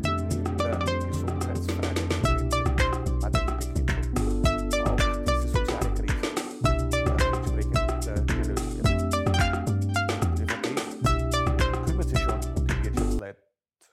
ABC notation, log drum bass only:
X:1
M:4/4
L:1/16
Q:1/4=109
K:C
V:1 name="Log drum bass" clef=bass
z16 | C,,3 C,,3 B,,,2 B,,,3 C,, B,,,2 G,,,2 | G,,,3 G,,,3 B,,,4 G,,,2 z4 | C,,3 C,,3 B,,,2 B,,,3 C,, B,,,2 G,,,2 |
F,,3 F,,3 G,,4 E,,2 z4 | C,,3 C,,3 B,,,2 B,,,3 C,, B,,,2 G,,,2 |]